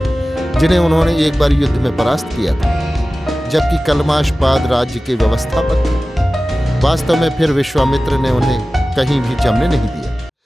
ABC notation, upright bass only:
X:1
M:4/4
L:1/16
Q:1/4=93
K:Fphr
V:1 name="Upright bass" clef=bass
F,,2 E,, z E,,2 =A,, z B,,, F,,4- F,, =D,,2 | [K:Ebdor] E,,2 z D,,2 z B,,, z E,,3 E,,2 z D,, z | C,,2 z B,,,2 z G,, z =B,,,3 B,,,2 z =A,,, z | B,,,2 z A,,,2 z F,, z B,,,3 B,,,2 z B,,, z |]